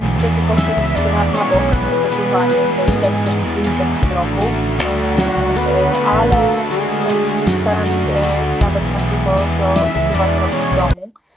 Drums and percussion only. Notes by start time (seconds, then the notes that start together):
0.19 closed hi-hat
0.58 snare, closed hi-hat
0.97 closed hi-hat
1.35 closed hi-hat
1.73 kick, closed hi-hat
2.12 closed hi-hat
2.50 closed hi-hat
2.88 kick, snare, closed hi-hat
3.26 closed hi-hat
3.64 closed hi-hat
4.03 kick, closed hi-hat
4.41 closed hi-hat
4.79 closed hi-hat
5.18 snare, closed hi-hat
5.56 closed hi-hat
5.95 closed hi-hat
6.32 kick, closed hi-hat
6.71 closed hi-hat
7.10 closed hi-hat
7.47 snare, closed hi-hat
7.86 closed hi-hat
8.24 closed hi-hat
8.61 kick, closed hi-hat
8.99 closed hi-hat
9.37 closed hi-hat
9.76 snare, closed hi-hat
10.15 closed hi-hat
10.52 closed hi-hat
10.91 kick, closed hi-hat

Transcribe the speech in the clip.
Niestety poszło to wszystko na, na bok, to pływanie, i to widać też po wynikach w tym roku. E, e, ale gdzieś tam staram się nawet na sucho to, to pływanie robić w domu.